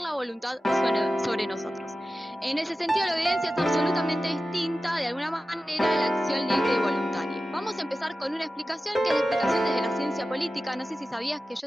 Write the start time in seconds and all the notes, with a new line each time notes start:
Already playing: G3 C4 E4 F4 A4
0.65 G3 C4
0.69 F4 E5
0.73 G4
2.89 A5
3.25 F5
3.58 F3 C4
3.62 D4 E4 A4
5.79 G3 C4 D#4 F4
5.83 A4
6.50 G3 C4
6.54 C#4 F4 A4
6.65 A#4
8.95 A4 C5
9.10 A#4 C#5
9.31 C#5 F5
9.43 G3 C4
9.47 E4 F4
9.51 A4